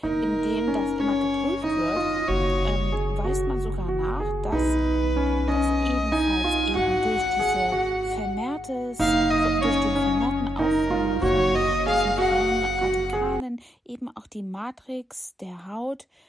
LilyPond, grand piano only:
\new Staff \with { instrumentName = "Grand piano" } { \time 7/8 \key fis \major \tempo 4 = 94 dis'4 cis'8 cis'4 dis'8 eis'8 | fis'4 gis'8 fis'4 fis'8 gis'8 | dis'4 cis'8 cis'4 dis'8 eis'8 | fis'4 gis'8 fis'4 r4 |
dis'4 cis'8 cis'4 dis'8 eis'8 | fis'4 gis'8 fis'4 fis'8 gis'8 | }